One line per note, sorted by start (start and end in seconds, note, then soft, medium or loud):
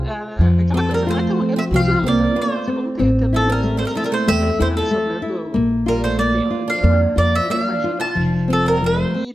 0.00 0.27 F4 soft
0.00 0.27 G#4 soft
0.00 0.27 C5 soft
0.39 1.25 F2 medium
0.39 1.71 F3 medium
0.74 0.89 F3 medium
0.74 1.06 C4 soft
0.74 0.92 A4 medium
0.91 1.06 G3 medium
0.91 1.09 A#4 medium
1.07 1.54 A3 medium
1.07 1.39 F4 medium
1.07 1.59 C5 medium
1.41 1.72 C4 soft
1.56 1.61 C4 medium
1.56 1.64 E5 medium
1.71 1.92 C2 medium
1.71 2.04 F3 medium
1.71 2.03 C4 medium
1.76 2.07 F5 medium
2.03 2.24 C2 medium
2.03 2.35 A#3 medium
2.03 2.35 C4 medium
2.08 2.39 D5 medium
2.35 2.81 A3 medium
2.35 2.67 F4 medium
2.42 2.83 C5 medium
2.67 2.98 C4 medium
2.99 3.83 A1 medium
2.99 5.50 C4 medium
3.33 3.48 F3 medium
3.33 3.63 E4 medium
3.33 3.49 A4 medium
3.50 3.76 G3 medium
3.50 3.78 A#4 medium
3.63 3.95 A3 medium
3.77 3.85 A3 medium
3.77 3.87 C5 medium
3.85 3.94 G3 medium
3.85 3.95 A#4 medium
3.95 4.03 F3 medium
3.95 4.27 E4 medium
3.95 4.04 A4 medium
4.04 4.11 G3 medium
4.04 4.13 A#4 medium
4.12 4.27 A3 medium
4.12 4.29 C5 medium
4.27 4.49 E2 loud
4.27 4.58 A3 medium
4.27 4.58 C4 medium
4.27 4.58 E5 loud
4.59 4.81 E2 medium
4.59 4.65 A3 medium
4.59 4.90 E4 medium
4.59 4.67 C5 medium
4.77 5.21 F3 medium
4.77 5.20 A4 medium
4.91 5.22 A3 medium
5.22 5.53 E4 medium
5.54 6.39 A#1 loud
5.54 6.17 A#3 medium
5.86 6.02 G3 medium
5.86 6.17 F4 medium
5.86 6.03 A#4 medium
6.04 6.19 A3 medium
6.04 6.18 C5 medium
6.19 6.50 A#3 medium
6.19 6.65 A#3 medium
6.19 6.69 D5 medium
6.50 6.82 F4 soft
6.68 6.98 D4 medium
6.68 6.99 F5 medium
6.83 7.05 F2 loud
6.83 7.15 A#3 medium
7.16 7.39 F2 medium
7.16 7.33 A#3 medium
7.16 7.48 F4 soft
7.16 7.34 D5 medium
7.35 7.50 C4 medium
7.35 7.51 E5 medium
7.50 7.82 A#3 medium
7.50 7.96 D4 medium
7.50 7.62 E5 medium
7.62 8.00 F5 medium
7.84 8.15 F4 soft
8.00 8.30 F4 medium
8.00 8.31 A5 medium
8.15 9.03 F1 medium
8.15 8.81 F3 medium
8.48 8.65 F3 medium
8.48 8.81 C4 medium
8.53 8.68 A4 medium
8.66 8.81 G3 medium
8.66 8.84 A#4 medium
8.82 9.15 F3 soft
8.82 9.25 A3 medium
8.86 9.25 C5 medium
9.14 9.25 C4 soft